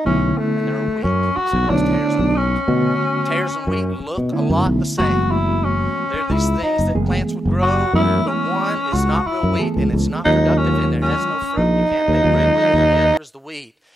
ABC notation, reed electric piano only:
X:1
M:4/4
L:1/8
Q:1/4=91
K:Gblyd
V:1 name="Reed electric piano"
[=D,=A,=B,^C=E]2 z3 [D,A,B,E^c]2 z | [=D,=A,=B,^C^F]2 z3 [D,A,B,C=E]2 [_F,_A,=A,_CG]- | [_F,A,=A,_CG]2 z3 [F,_A,=A,C_A]2 z | [_F,A,=A,_C_F]2 z3 [F,A,C_A=A]2 [E,G,_A,D=F]- |
[E,G,A,DF]2 z3 [E,G,A,DF]2 z |]